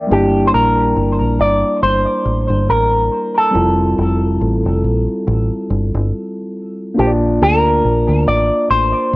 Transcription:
Already playing: tine electric piano A#4 D5 E5 G5
0.07 tine electric piano G3 A#3 D4
0.11 fingered electric bass G1, tine electric piano E4 A5, clean electric guitar G4
0.47 clean electric guitar C5
0.54 fingered electric bass A#1, clean electric guitar A#4
0.96 fingered electric bass G1
1.21 fingered electric bass A#1
1.39 fingered electric bass G1, clean electric guitar D5
1.82 fingered electric bass G1, clean electric guitar C5
2.25 fingered electric bass A1
2.50 fingered electric bass G1
2.69 fingered electric bass A1, clean electric guitar A#4
3.38 clean electric guitar A4
3.51 tine electric piano G3 C4 E4
3.55 fingered electric bass F1, tine electric piano F4 A4
3.98 fingered electric bass F1
4.41 fingered electric bass A1
4.66 fingered electric bass F1
4.84 fingered electric bass A#1
5.28 fingered electric bass A1
5.70 fingered electric bass G1
5.95 fingered electric bass G1
6.94 tine electric piano A#3 D4 F4
6.99 fingered electric bass A#1, clean electric guitar G4, tine electric piano C5 A5
7.07 tine electric piano D5
7.42 fingered electric bass D2, clean electric guitar A#4
7.85 fingered electric bass A#1
8.09 fingered electric bass D2
8.27 fingered electric bass A1, clean electric guitar D5
8.70 fingered electric bass A1, clean electric guitar C5

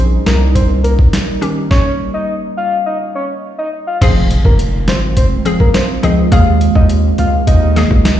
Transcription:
Already playing: 808-style bass A#1, ambient pad G3 A#3 C#4 D#4 A#4
0.26 808-style bass C2, soft synth lead A#4, snare, closed hi-hat
0.55 soft synth lead C5, kick, closed hi-hat
0.84 soft synth lead A#4, closed hi-hat
0.99 kick
1.13 snare, closed hi-hat
1.41 synth pluck D#3 C#4 G4, closed hi-hat
1.71 soft synth lead C#5, kick, snare
2.14 soft synth lead D#5
2.57 soft synth lead F5
2.86 soft synth lead D#5
3.15 soft synth lead C#5
3.58 soft synth lead D#5
3.87 soft synth lead F5
4.01 808-style bass F1, synth pluck F3 C4 G#4, ambient pad G#3 C4 F4, soft synth lead C5, kick, closed hi-hat, crash, impact
4.31 closed hi-hat
4.45 808-style bass F1, soft synth lead A#4, kick
4.59 closed hi-hat
4.88 808-style bass G#1, soft synth lead C5, snare, closed hi-hat
5.17 808-style bass F1, soft synth lead C5, kick, closed hi-hat
5.45 synth pluck F3 C4 G#4, closed hi-hat
5.60 soft synth lead A#4, kick
5.74 soft synth lead C5, snare, closed hi-hat
6.03 808-style bass C#2, synth pluck F3 C4 G#4, soft synth lead D#5, closed hi-hat
6.32 808-style bass D#2, synth pluck D#3 A#3 G#4, ambient pad A#3 D#4, soft synth lead F5, kick, closed hi-hat
6.61 closed hi-hat
6.75 808-style bass D#2, soft synth lead D#5, kick
6.89 closed hi-hat
7.18 808-style bass C#2, soft synth lead F5, closed hi-hat
7.47 808-style bass D#2, soft synth lead D#5, kick, closed hi-hat
7.76 synth pluck D#3 A#3 G#4, snare, closed hi-hat
7.91 808-style bass C#2, kick
8.05 snare, closed hi-hat

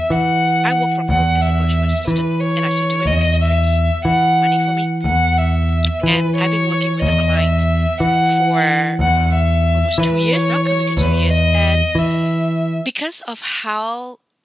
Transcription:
Already playing: violin E5
0.10 picked electric bass E3, violin F#5
1.09 picked electric bass E2, violin F#5
1.41 violin E5
2.07 picked electric bass E3, violin B4
2.41 violin C#5
3.05 picked electric bass E2, violin D#5
3.41 violin E5
4.05 picked electric bass E3, violin F#5
5.03 picked electric bass E2, violin F#5
5.38 violin E5
6.03 picked electric bass E3, violin B4
6.36 violin C#5
7.02 picked electric bass E2, violin D#5
7.36 violin E5
8.00 picked electric bass E3, violin F#5
8.99 picked electric bass E2, violin F#5
9.33 violin E5
9.98 picked electric bass E3, violin B4
10.33 violin C#5
10.66 violin C#5
10.97 picked electric bass E2, violin B4
11.32 violin D#5
11.95 picked electric bass E3, violin E5

